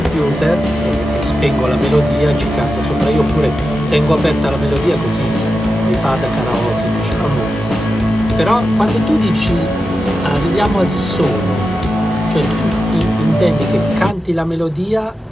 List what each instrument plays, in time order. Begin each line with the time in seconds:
Already playing: clean electric guitar D4, analog synth pad D5
0.05 fingered electric bass D2, distorted electric guitar D3 A3 D4, clean electric guitar F3, analog synth pad A3 F4 B5, overdriven electric guitar F4, soft synth lead B4, kick, open hi-hat
0.34 fingered electric bass D2, clean electric guitar B3, soft synth lead D5, open hi-hat
0.63 fingered electric bass D2, distorted electric guitar D3 A3 D4, clean electric guitar F3, snare, open hi-hat
0.93 fingered electric bass D2, distorted electric guitar A3 D4, clean electric guitar B3, kick, open hi-hat
1.22 fingered electric bass D2, distorted electric guitar D3 A3 D4, clean electric guitar F3, soft synth lead E5, kick, open hi-hat
1.52 fingered electric bass D2, clean electric guitar B3, open hi-hat
1.80 fingered electric bass D2, distorted electric guitar D3 A3 D4, clean electric guitar A4, soft synth lead D5, snare, open hi-hat
2.10 fingered electric bass D2, distorted electric guitar A3 D4, clean electric guitar D4, open hi-hat
2.26 snare
2.39 fingered electric bass D2, distorted electric guitar D3 A3 D4, clean electric guitar F3, soft synth lead F5, analog synth pad C#6, kick, open hi-hat
2.70 fingered electric bass D2, clean electric guitar B3, open hi-hat
2.98 fingered electric bass D2, distorted electric guitar D3 A3 D4, clean electric guitar F3, snare, open hi-hat
3.29 fingered electric bass D2, distorted electric guitar A3 D4, clean electric guitar B3, kick, open hi-hat
3.58 fingered electric bass D3, distorted electric guitar D3 A3 D4, clean electric guitar F3, kick, open hi-hat
3.88 fingered electric bass D2, clean electric guitar B3, open hi-hat
4.17 fingered electric bass D2, distorted electric guitar D3 A3 D4, clean electric guitar A4, snare, open hi-hat
4.47 fingered electric bass D2, distorted electric guitar A3 D4, clean electric guitar D4, open hi-hat
4.76 fingered electric bass A1, distorted electric guitar A2 E3 A3, clean electric guitar E3, overdriven electric guitar C#4 E4, soft synth lead A4, analog synth pad E5 G#5 C#6, kick, crash
5.05 fingered electric bass A1, clean electric guitar A3, soft synth lead C#5, open hi-hat
5.34 fingered electric bass A1, distorted electric guitar A2 E3 A3, clean electric guitar E3, snare, open hi-hat
5.64 fingered electric bass A1, distorted electric guitar E3 A3, clean electric guitar A3, kick, open hi-hat
5.92 fingered electric bass A1, distorted electric guitar A2 E3 A3, clean electric guitar E3, soft synth lead E5, kick, open hi-hat
6.23 fingered electric bass A1, clean electric guitar A3, open hi-hat
6.50 fingered electric bass A1, distorted electric guitar A2 E3, clean electric guitar G#4, soft synth lead E5, snare, open hi-hat
6.55 distorted electric guitar A3
6.82 fingered electric bass A1, distorted electric guitar E3 A3, clean electric guitar C#4, open hi-hat
6.98 snare
7.08 fingered electric bass A1, distorted electric guitar A2, soft synth lead C#5, kick, open hi-hat
7.12 clean electric guitar E3, distorted electric guitar E3 A3
7.41 fingered electric bass A1, clean electric guitar A3, open hi-hat
7.71 fingered electric bass A1, distorted electric guitar A2 E3 A3, clean electric guitar E3, snare, open hi-hat
8.00 fingered electric bass A1, distorted electric guitar E3 A3, clean electric guitar A3, kick, open hi-hat
8.30 fingered electric bass A2, distorted electric guitar A2 E3 A3, clean electric guitar E3, kick, open hi-hat
8.59 fingered electric bass A1, clean electric guitar A3, open hi-hat
8.88 fingered electric bass A1, distorted electric guitar A2 E3 A3, clean electric guitar G#4, snare, open hi-hat
9.18 fingered electric bass A1, distorted electric guitar E3 A3, clean electric guitar C#4, open hi-hat
9.47 fingered electric bass F#1, distorted electric guitar F#2 C#3 F#3, clean electric guitar E3, overdriven electric guitar A3 C#4 F#4, soft synth lead C#5, analog synth pad E5 F#5, kick, open hi-hat
9.76 fingered electric bass F#1, clean electric guitar A3, soft synth lead B4, open hi-hat
10.06 fingered electric bass F#1, distorted electric guitar F#2 C#3 F#3, clean electric guitar E3, snare, open hi-hat
10.35 fingered electric bass F#1, distorted electric guitar C#3 F#3, kick, open hi-hat
10.64 fingered electric bass F#1, distorted electric guitar F#2 C#3 F#3, clean electric guitar E3, soft synth lead A4, kick, open hi-hat
10.94 fingered electric bass F#1, clean electric guitar A3, soft synth lead B4, open hi-hat
11.23 fingered electric bass F#1, distorted electric guitar F#2 C#3 F#3, clean electric guitar F#4, soft synth lead C#5, snare, open hi-hat
11.52 fingered electric bass F#1, distorted electric guitar C#3 F#3, clean electric guitar C#4, soft synth lead F#5, open hi-hat
11.82 fingered electric bass A1, distorted electric guitar A2 E3 A3, clean electric guitar E3, overdriven electric guitar C#4 A4, kick, open hi-hat
12.12 fingered electric bass A1, clean electric guitar A3, open hi-hat
12.41 fingered electric bass A1, distorted electric guitar A2 E3 A3, clean electric guitar E3, snare, open hi-hat
12.71 fingered electric bass A1, distorted electric guitar E3 A3, clean electric guitar A3, kick, open hi-hat
12.99 distorted electric guitar A2 E3 A3, fingered electric bass A2, clean electric guitar E3, kick, open hi-hat
13.31 fingered electric bass A1, clean electric guitar A3, soft synth lead D5, open hi-hat
13.60 fingered electric bass A1, distorted electric guitar A2 E3 A3, clean electric guitar F#4, snare, open hi-hat
13.75 snare
13.88 fingered electric bass A1, distorted electric guitar E3 A3, clean electric guitar C#4, soft synth lead C#5, snare
14.04 snare